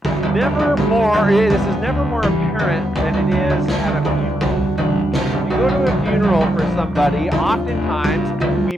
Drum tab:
SD |----------------|----o-------o---|----------------|
T2 |---oo-----------|---oo-o------o--|---oo-----------|
FT |oooo--o-o-----o-|oooo-oo-o-o---oo|oooo--o-o-----o-|
BD |o---o---o---o---|o---o---o---o---|o---o---o---o---|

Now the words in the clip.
never more, eh, this is never more apparent than it is at a funeral. If you go to a funeral for somebody, oftentimes we